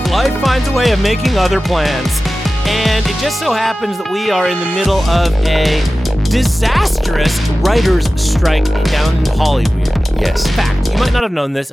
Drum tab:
CC |----------------|----------------|----------------|x---------------|
HH |x-x-x-x-x-x-x-x-|x-x-x-x-x-x-x-x-|----------------|x-x-x-x-x-x-x-o-|
SD |o-rro---o---o---|o-o-o-o-o-o-o-o-|----------------|------rro-------|
BD |o---o---o---o---|o---o---o---o---|----------------|o--o------------|

CC |----------------|----------------|----------------|
HH |x-x-x-x-x-x-x-o-|x-x-x-x-x-x-x-o-|x-x-x-x-x-x-x-o-|
SD |------rro----or-|------rro-------|------rro----or-|
BD |o--o----------o-|o--o------------|o--o--o-------o-|